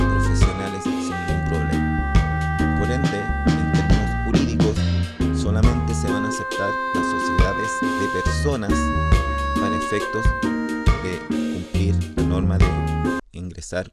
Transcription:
0.00 G1 C4 F4 G#4 C5
0.23 C4 F4 G#4 A#4, closed hi-hat
0.41 G#4, kick, cross-stick, closed hi-hat
0.67 closed hi-hat
0.85 C4 F4 G#4, open hi-hat
1.03 G#4
1.11 G4
1.28 D#2, closed hi-hat
1.54 closed hi-hat
1.72 A#3 D#4 G4, closed hi-hat
1.98 C#2
2.15 D#2, kick, cross-stick, closed hi-hat
2.41 closed hi-hat
2.59 D#2 A#3 D#4 G4, closed hi-hat
2.84 muted clean electric guitar stroke, closed hi-hat
3.04 snare
3.29 C#2
3.46 D#2 A#3 D#4 G4, snare
3.73 snare
3.90 A#1, kick, snare
4.33 D#2 A#3 D#4 G4, snare
4.60 snare
4.76 F2, crash
5.03 closed hi-hat
5.20 D#2 C4 F4 G#4, closed hi-hat
5.46 F2
5.63 D#2 G#4, kick, cross-stick, closed hi-hat
5.90 closed hi-hat
6.08 C4 F4 G#4 C5, closed hi-hat
6.33 muted clean electric guitar stroke, closed hi-hat
6.51 C5, closed hi-hat
6.95 C4 F4 G#4, closed hi-hat
7.21 C4 F4 G#4, closed hi-hat
7.38 kick, cross-stick, closed hi-hat
7.64 closed hi-hat
7.82 C4 F4 G#4, open hi-hat
8.26 D#2 D#5, closed hi-hat
8.52 closed hi-hat
8.69 C#2 A#3 D#4 G4 C#5, closed hi-hat
8.95 D#2
9.12 C#2, kick, cross-stick, closed hi-hat
9.38 closed hi-hat
9.56 A#3 D#4 G4, closed hi-hat
9.82 muted clean electric guitar stroke, closed hi-hat
10.00 C5, closed hi-hat
10.25 kick
10.43 A#3 D#4 G4 A#4, closed hi-hat
10.69 A#3 D#4 G4, closed hi-hat
10.86 kick, cross-stick, closed hi-hat
11.13 closed hi-hat
11.30 A#3 D#4 G4, open hi-hat
11.74 F2, closed hi-hat
12.01 closed hi-hat
12.17 D#2 C4 F4 G#4, closed hi-hat
12.43 F2
12.60 D#2 G#4, kick, cross-stick, closed hi-hat
12.87 closed hi-hat
13.04 C4 F4 G#4 C5, open hi-hat

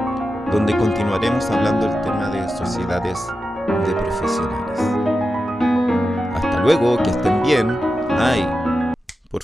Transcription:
Already playing: A#1 A#3 C4 F4 C#5 F5 A#5
0.07 C#6
0.20 F5
0.34 A#4
0.46 F2 C#4
0.60 F4
0.72 F4 C#5
0.86 F5
1.00 A#5
1.13 C#6
1.25 C#4 F5
1.40 A#4
1.52 A1 C#4
1.67 F4
1.81 F5
1.95 D#5
2.07 C4 D#6
2.22 F6
2.35 F5
2.48 D#5
2.62 A#1
2.75 A#4
2.89 F5
3.02 A#5
3.15 C#6
3.29 F6
3.42 A#5
3.56 C#5
3.68 G2 G3
3.83 A#4
3.97 D#5
4.11 A#5
4.23 A#3 C#6
4.38 D#6
4.52 A#5
4.66 C#5
4.78 G#2 B3
4.93 G#4
5.06 D#4 D#5
5.21 G#5
5.34 B5
5.48 D#6
5.60 B3 G#5
5.76 B4
5.88 F#2 A#3
6.04 A#4
6.17 F#5
6.31 A#5
6.43 C#4 C#6
6.58 F#6
6.72 A#5
6.85 C#5
6.98 B1 D#4
7.13 B4
7.25 F#4 F#5
7.42 B5
7.56 D#6
7.69 F#6
7.82 D#4 B5
7.97 D#5
8.09 E2 C#4
8.25 B4
8.39 G#5
8.53 B5
8.65 B3 E6
8.81 G#6

